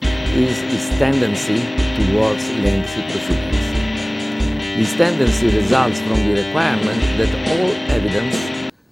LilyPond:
<<
  \new Staff \with { instrumentName = "Overdriven electric guitar" } { \time 4/4 \key c \dorian \tempo 4 = 138 <c' ees' g'>8 <ees' g'>8 <c' ees' g'>8 <ees' g'>4 <ees' g'>8 <c' ees' g'>4 | <c' ees' g'>8 <ees' g'>8 <c' ees' g'>8 <ees' g'>4 <ees' g'>8 <c' ees' g'>4 | <a d' g'>8 <d' g'>8 <a d' g'>8 <d' g'>4 <d' g'>8 <a d' g'>4 | <a d' g'>8 <d' g'>8 <a d' g'>8 <d' g'>4 <d' g'>8 <a d' g'>4 |
<c' ees' g'>8 <ees' g'>8 <c' ees' g'>8 <ees' g'>4 <ees' g'>8 <c' ees' g'>4 | }
  \new DrumStaff \with { instrumentName = "Drums" } \drummode { \time 4/4 <hh bd>8 <hh bd>8 hh8 hh8 <hh bd>8 hh8 hh8 hh8 | <hh bd>8 <hh bd>8 hh8 hh8 <hh bd>8 hh8 hh8 <hh bd>8 | <hh bd>8 <hh bd>8 hh8 hh8 <hh bd>8 hh8 hh8 hh8 | <hh bd>8 <hh bd>8 <hh sn>8 hh16 sn16 <hh bd>8 hh8 sn8 sn16 sn16 |
<hh bd>8 <hh bd>8 <hh sn tamb>8 hh8 <hh bd>8 hh8 <hh sn tamb>8 hh8 | }
>>